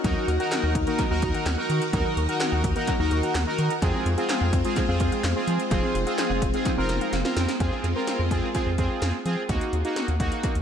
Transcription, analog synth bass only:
0.04 0.15 D#2 loud
0.28 0.38 D#2 loud
0.63 0.74 D#2 loud
0.75 0.86 D#2 medium
1.11 1.21 D#2 loud
1.22 1.33 D#2 loud
1.46 1.57 D#2 loud
1.70 1.80 D#3 loud
1.93 2.04 D#2 loud
2.17 2.27 D#2 medium
2.52 2.63 D#2 loud
2.64 2.75 D#2 medium
2.99 3.10 D#2 loud
3.11 3.22 D#2 loud
3.35 3.46 D#2 loud
3.59 3.69 D#3 loud
3.82 3.93 F2 loud
4.06 4.16 F2 loud
4.41 4.52 F2 loud
4.53 4.63 F2 loud
4.89 4.99 F2 loud
5.00 5.11 F2 loud
5.24 5.34 F2 loud
5.47 5.58 F3 loud
5.71 5.82 F1 loud
5.95 6.05 F1 medium
6.30 6.41 F1 loud
6.42 6.52 F1 loud
6.77 6.88 F1 loud
6.89 7.00 F1 loud
7.13 7.23 F1 loud
7.37 7.47 F2 loud
7.60 7.71 F2 loud
7.84 7.94 F2 medium
8.19 8.30 F2 loud
8.31 8.42 F2 medium
8.66 8.77 F2 medium
8.78 8.89 F2 loud
9.02 9.12 F2 loud
9.26 9.36 F3 medium
9.49 9.60 D#2 loud
9.73 9.83 D#2 loud
10.08 10.19 D#2 loud
10.20 10.30 D#2 medium
10.55 10.62 D#2 medium

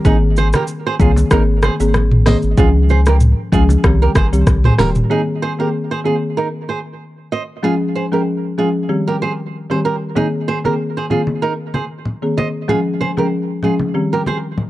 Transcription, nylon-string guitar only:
0.06 0.16 D#4 medium
0.06 0.15 G#4 loud
0.38 0.48 G#4 medium
0.38 0.47 C5 medium
0.55 0.63 G4 medium
0.55 0.63 A#4 medium
0.87 0.95 G#4 medium
0.87 0.94 C5 medium
1.01 1.11 F4 medium
1.01 1.10 G#4 medium
1.32 1.42 D#4 medium
1.32 1.42 A#4 medium
1.64 1.74 G#4 medium
1.64 1.73 C5 medium
2.27 2.37 C5 medium
2.27 2.36 D#5 medium
2.58 2.68 F4 medium
2.58 2.68 G#4 medium
2.90 3.00 G#4 medium
2.90 3.00 C5 medium
3.07 3.16 G4 medium
3.07 3.15 A#4 medium
3.53 3.63 F4 medium
3.53 3.63 G#4 medium
4.02 4.10 G4 medium
4.02 4.10 A#4 medium
4.16 4.26 G#4 medium
4.16 4.26 C5 medium
4.65 4.74 G#4 medium
4.65 4.73 C5 medium
4.79 4.90 G4 medium
4.79 4.89 A#4 medium
5.11 5.21 D#4 medium
5.11 5.20 G#4 medium
5.42 5.53 G#4 medium
5.42 5.52 C5 medium
5.60 5.68 G4 medium
5.60 5.68 A#4 medium
5.91 6.00 G#4 medium
5.91 5.99 C5 medium
6.06 6.16 F4 medium
6.06 6.15 G#4 medium
6.37 6.47 D#4 medium
6.37 6.47 A#4 medium
6.69 6.79 G#4 soft
6.69 6.78 C5 medium
7.32 7.42 C5 medium
7.32 7.42 D#5 medium
7.64 7.74 F4 medium
7.64 7.73 G#4 medium
7.95 8.05 G#4 medium
7.95 8.05 C5 medium
8.13 8.21 G4 medium
8.13 8.21 A#4 medium
8.58 8.69 F4 medium
8.58 8.68 G#4 medium
9.07 9.16 G4 medium
9.07 9.15 A#4 medium
9.22 9.32 G#4 medium
9.22 9.31 C5 medium
9.71 9.79 G#4 medium
9.71 9.79 C5 medium
9.85 9.95 G4 medium
9.85 9.94 A#4 medium
10.16 10.26 D#4 medium
10.16 10.26 G#4 medium
10.48 10.58 G#4 medium
10.48 10.57 C5 medium
10.65 10.74 G4 soft
10.65 10.73 A#4 medium
10.97 11.05 G#4 medium
10.97 11.05 C5 medium
11.11 11.21 F4 medium
11.11 11.20 G#4 medium
11.42 11.52 D#4 medium
11.42 11.52 A#4 medium
11.74 11.84 G#4 medium
11.74 11.84 C5 medium
12.38 12.48 C5 medium
12.38 12.47 D#5 medium
12.69 12.79 F4 medium
12.69 12.79 G#4 medium
13.01 13.11 G#4 medium
13.01 13.10 C5 medium
13.18 13.26 G4 medium
13.18 13.26 A#4 medium
13.64 13.74 F4 medium
13.64 13.73 G#4 medium
14.13 14.21 G4 medium
14.13 14.21 A#4 medium
14.27 14.37 G#4 medium
14.27 14.37 C5 medium

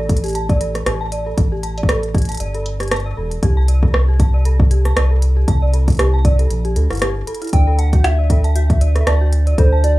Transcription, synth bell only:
0.24 0.28 G4 medium
0.35 0.44 A5 loud
0.49 0.60 D5 medium
0.61 0.69 A4 medium
0.86 0.92 G4 medium
1.01 1.08 A5 loud
1.12 1.25 D5 medium
1.26 1.33 A4 medium
1.52 1.56 G4 medium
1.63 1.72 A5 loud
1.78 1.88 D5 medium
1.89 1.98 A4 medium
2.15 2.20 G4 medium
2.29 2.36 A5 loud
2.40 2.53 D5 medium
2.55 2.61 A4 medium
2.80 2.84 G4 medium
2.91 3.00 A5 loud
3.06 3.16 D5 medium
3.17 3.26 A4 medium
3.43 3.48 G4 medium
3.57 3.64 A5 loud
3.68 3.81 D5 medium
3.83 3.90 A4 medium
4.08 4.12 G4 medium
4.20 4.28 A5 loud
4.34 4.44 D5 medium
4.45 4.54 A4 medium
4.71 4.76 G4 medium
4.85 4.92 A5 loud
4.97 5.10 D5 medium
5.11 5.18 A4 medium
5.37 5.41 G4 medium
5.48 5.57 A5 loud
5.62 5.73 D5 medium
5.73 5.82 A4 medium
5.99 6.04 G4 medium
6.14 6.20 A5 loud
6.25 6.38 D5 medium
6.39 6.46 A4 medium
6.65 6.69 G4 medium
6.76 6.85 A4 medium
6.90 7.01 E4 medium
7.02 7.10 G4 medium
7.27 7.36 A4 loud
7.42 7.49 E4 medium
7.53 7.66 D5 medium
7.67 7.74 A4 medium
7.79 7.87 A5 loud
7.93 7.97 F#4 medium
8.19 8.29 D5 medium
8.30 8.39 A4 medium
8.44 8.51 A5 loud
8.56 8.61 F#4 medium
8.81 8.94 D5 medium
8.96 9.02 A4 medium
9.07 9.16 A5 loud
9.21 9.25 F#4 medium
9.47 9.57 D5 medium
9.58 9.67 A4 medium
9.72 9.79 A5 loud
9.84 9.89 F#4 medium

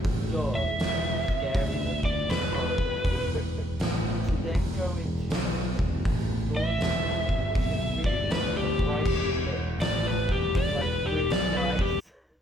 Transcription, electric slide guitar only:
0.55 2.01 E5 loud
2.05 2.29 D5 medium
2.30 2.54 B4 medium
2.55 3.28 B4 loud
6.56 8.02 E5 loud
8.06 8.30 D5 medium
8.31 8.55 B4 medium
8.57 9.29 G4 loud
9.81 10.05 D5 loud
10.07 10.31 B4 medium
10.31 10.55 G4 loud
10.56 10.80 D5 medium
10.81 11.05 B4 loud
11.06 11.30 G4 medium
11.32 11.56 D5 medium
11.57 11.80 B4 loud
11.81 12.01 G4 medium

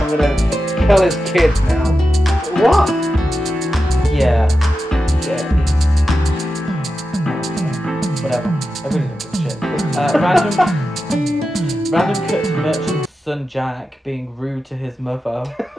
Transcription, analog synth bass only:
0.37 0.47 A1 medium
0.80 0.92 A1 loud
1.39 1.51 A1 medium
1.54 1.65 G1 medium
1.68 2.36 D2 loud
2.72 2.82 D2 medium
3.15 3.27 D2 medium
3.74 3.86 D2 loud
3.89 4.00 C2 medium
4.03 4.72 D2 loud
5.07 5.18 D2 medium
5.51 6.04 D2 medium
6.09 6.32 D2 medium

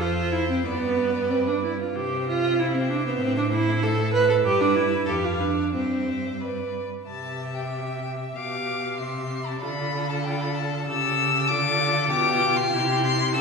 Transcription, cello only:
0.00 0.60 F2 medium
0.64 1.72 G2 medium
1.94 3.16 C3 medium
3.20 4.41 A2 medium
4.44 5.03 G2 medium
5.07 5.75 F2 medium
5.73 6.86 G2 medium
7.06 8.32 C3 medium
8.36 9.00 B2 medium
8.99 9.60 C3 medium
9.61 10.85 D3 medium
10.87 11.50 C#3 medium
11.49 12.09 D3 medium
12.10 12.71 B2 medium
12.72 13.35 C3 medium
13.34 13.40 C#3 medium

